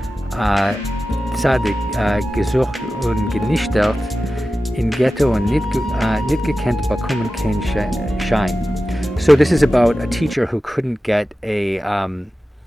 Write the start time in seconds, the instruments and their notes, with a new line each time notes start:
Already playing: analog synth bass F1, clean electric guitar A3 D#4 F4 C#5, ambient pad A3 C#4 F4 C#5 C6, flute A5
0.02 kick, cabasa
0.15 analog synth bass F1, cabasa
0.31 cabasa
0.43 analog synth bass F1, kick, cabasa
0.57 clap, cabasa
0.71 high conga, cabasa
0.84 analog synth bass F1, flute A#5, cabasa
1.00 cabasa
1.09 analog synth bass A#1, clean electric guitar A#3 C#4 G#4 C5, ambient pad A#3 C#4 F4 G#4 C5, kick, high bongo, cabasa
1.27 cabasa
1.39 closed hi-hat, high conga, cabasa
1.49 analog synth bass A#1, clean electric guitar A#3 C#4, kick
1.53 clean electric guitar G#4 C5, high bongo, cabasa
1.66 clap, cabasa
1.81 cabasa
1.93 analog synth bass A#1, closed hi-hat, cabasa
2.06 high bongo, high conga, low conga, cabasa
2.21 flute G#5, cabasa
2.35 analog synth bass A#1, cabasa
2.47 kick, closed hi-hat, high bongo, cabasa
2.62 analog synth bass A#1, cabasa
2.75 flute A#5, clap, cabasa
2.88 high conga, cabasa
3.01 analog synth bass A#1, closed hi-hat, high bongo, cabasa
3.17 cabasa
3.27 analog synth bass A#1, clean electric guitar A#3 C#4 G#4 C5, kick, cabasa
3.31 flute G#5
3.42 high bongo, cabasa
3.56 flute F5, closed hi-hat, high conga, cabasa
3.66 analog synth bass A#1, clean electric guitar A#3 C#4, kick
3.71 clean electric guitar G#4 C5, cabasa
3.75 flute G5
3.80 flute F5, clap
3.84 cabasa
3.92 flute E5
3.97 flute F5, high bongo, cabasa
4.10 analog synth bass A#1, closed hi-hat, cabasa
4.24 high conga, low conga, cabasa
4.37 high bongo, cabasa
4.53 analog synth bass A#1, cabasa
4.65 closed hi-hat, cabasa
4.79 analog synth bass A#1, kick, cabasa
4.92 clap, high bongo, cabasa
5.06 high conga, cabasa
5.19 analog synth bass A#1, flute A#5, closed hi-hat, cabasa
5.34 high bongo, cabasa
5.45 analog synth bass G#1, ambient pad F#3 G#3 B3 D#4 A#4, clean electric guitar G#3 B3 F#4 A#4, kick, cabasa
5.61 cabasa
5.73 closed hi-hat, high conga, cabasa
5.85 analog synth bass G#1, clean electric guitar G#3 B3, kick
5.89 clean electric guitar F#4 A#4, high bongo, cabasa
6.01 clap, cabasa
6.16 cabasa
6.29 analog synth bass G#1, closed hi-hat, high bongo, cabasa
6.43 high conga, low conga, cabasa
6.56 flute G#5, cabasa
6.70 analog synth bass G#1, cabasa
6.83 kick, closed hi-hat, high bongo, cabasa
6.98 analog synth bass G#1, cabasa
7.10 flute A#5, clap, cabasa
7.25 high bongo, high conga, cabasa
7.29 flute C6
7.34 analog synth bass G#1, flute A#5, closed hi-hat
7.38 cabasa
7.46 flute A5
7.51 flute A#5, cabasa
7.64 analog synth bass D#1, clean electric guitar F#3 D#4 F4 C#5, ambient pad A#3 C#4 F4, flute G#5, kick, cabasa
7.79 high bongo, cabasa
7.92 flute F5, closed hi-hat, high conga, cabasa
8.03 analog synth bass D#1, clean electric guitar F#3 D#4, kick
8.08 clean electric guitar F4 C#5, cabasa
8.20 clap, high bongo, cabasa
8.36 cabasa
8.47 analog synth bass D#1, closed hi-hat, cabasa
8.61 high conga, low conga, cabasa
8.75 high bongo, cabasa
8.88 analog synth bass A#1, cabasa
9.00 clean electric guitar F#3 D#4 F4 C5, closed hi-hat, cabasa
9.16 analog synth bass D#2, kick, high bongo, cabasa
9.30 clap, cabasa
9.42 clean electric guitar F#3 D#4 F4 C#5, high conga, cabasa
9.56 analog synth bass D#1, closed hi-hat, cabasa
9.70 high bongo, cabasa
9.82 analog synth bass A#1, clean electric guitar A#3 C#4 G#4, ambient pad C#4 G#4 C5, kick, high bongo
9.86 clean electric guitar C5, cabasa
10.00 cabasa
10.11 closed hi-hat, high conga, cabasa
10.22 analog synth bass A#1, clean electric guitar A#3 C#4, kick
10.26 clean electric guitar G#4 C5, high bongo, cabasa